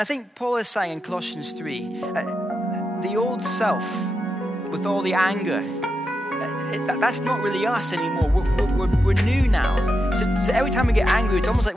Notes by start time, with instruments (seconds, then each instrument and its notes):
0.60 ambient pad F#3 G#3 C#4 F#4 A#5, synth keys F#5
0.83 synth keys F#4
1.08 synth keys A#3
1.31 synth keys F#5
1.55 synth keys F#4
1.79 synth keys A#3
2.02 clean electric guitar C#5, synth keys F5
2.26 clean electric guitar D#5
2.50 synth keys A#3, ambient pad G#4, clean electric guitar F5
2.74 synth keys G#5
2.98 synth keys F#4
3.45 clean electric guitar C#5, synth keys F#5
3.69 synth keys F#4
3.93 synth keys A#3
4.17 synth keys F#5
4.41 ambient pad D#3 B3, synth keys B4
4.64 synth keys G#4
4.89 synth keys C#4
5.12 synth keys B4
5.36 synth keys G#4
5.60 synth keys C#4
5.84 clean electric guitar A#4, synth keys B4
6.07 clean electric guitar B4
6.31 synth keys C#4, clean electric guitar C#5
6.54 synth keys B4
6.79 synth keys G#4
7.26 synth keys B4, clean electric guitar B4
7.50 synth keys G#4
7.74 synth keys C#4
7.97 clean electric guitar A#4, synth keys B4
8.21 808-style bass F#1, ambient pad F#3 G#3 C#4 F#4, synth keys F#5, kick, closed hi-hat, impact
8.45 synth keys F#4, closed hi-hat
8.58 cross-stick
8.69 synth keys A#3, closed hi-hat
8.93 808-style bass F#2, synth keys F#5, kick
9.17 synth keys F#4, clap, closed hi-hat
9.40 808-style bass F#1, synth keys A#3, kick
9.64 clean electric guitar C#5, synth keys F5, closed hi-hat
9.77 cross-stick
9.88 clean electric guitar D#5, closed hi-hat
10.12 synth keys A#3, ambient pad D#4, clean electric guitar F5, closed hi-hat
10.36 synth keys G#5, closed hi-hat
10.48 808-style bass F1, cross-stick
10.59 synth keys F#4, closed hi-hat
10.84 808-style bass F#1, kick, open hi-hat
11.07 clean electric guitar C#5, synth keys F#5, clap, closed hi-hat
11.31 synth keys F#4
11.44 cross-stick
11.55 808-style bass F#1, synth keys A#3, kick, closed hi-hat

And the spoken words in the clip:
I think Paul is saying in Colossians 3 uh, the old self with all the anger, Uh, that, that's not really us anymore. We're, we're, we're new now. So, so, every time we get angry, it's almost like